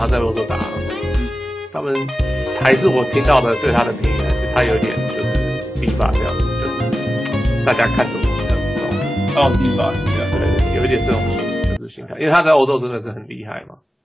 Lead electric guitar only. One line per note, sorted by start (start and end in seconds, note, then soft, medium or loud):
0.37 0.42 D#5 medium
0.51 0.90 C#5 medium
0.90 1.64 G#4 medium
1.95 2.00 C5 medium
2.09 2.57 D#5 medium
2.61 2.73 F5 loud
2.74 3.14 D#5 loud
3.14 3.49 C#5 medium
3.53 3.79 C5 medium
3.78 3.85 A#4 medium
4.05 4.19 C5 medium
4.20 4.69 D#5 loud
4.68 4.83 F5 medium
4.68 4.71 F#5 medium
4.84 5.07 D#5 medium
5.10 5.58 D#5 medium
6.15 6.29 C5 medium
6.29 6.82 D#5 loud
6.80 6.85 F5 loud
6.93 7.33 D#5 loud
7.33 7.72 C#5 medium
7.72 7.98 C5 medium
7.99 8.25 A#4 loud
8.25 8.39 C5 medium
8.40 8.87 D#5 loud
8.91 9.30 F5 loud
9.29 9.43 C#5 medium
9.43 10.29 B4 medium
10.07 10.61 D5 medium
10.60 11.40 F5 medium
11.39 11.77 D#5 medium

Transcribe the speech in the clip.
他在欧洲打，嗯，他们还是我听到的对他的评语还是他有点就是低吧这样子，就是。大家看着我这样子那种人。哦，Diva，对啊，对对，有一点这种心就是心态，因为他在欧洲真的是很厉害嘛。